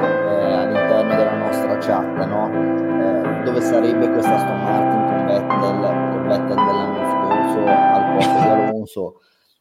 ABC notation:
X:1
M:12/8
L:1/8
Q:3/8=56
K:C
V:1 name="Grand piano"
c2 d e8 z | g3 c'3 b2 a g2 e |]
V:2 name="Grand piano" clef=bass
[A,,,A,,] [E,CE] [E,CE] [A,,,A,,] [E,CE] [E,CE] [A,,,A,,] [E,CE] [E,CE] [A,,,A,,] [E,CE] [E,CE] | [C,,,C,,] [E,CE] [E,CE] [C,,,C,,] [E,CE] [E,CE] [C,,,C,,] [E,CE] [E,CE] [C,,,C,,] [E,CE] [E,CE] |]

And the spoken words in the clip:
eh, all'interno della nostra chat, no? Eh, dove sarebbe questa Aston Martin con Vettel, col Vettel dell'anno scorso al posto di Alonso?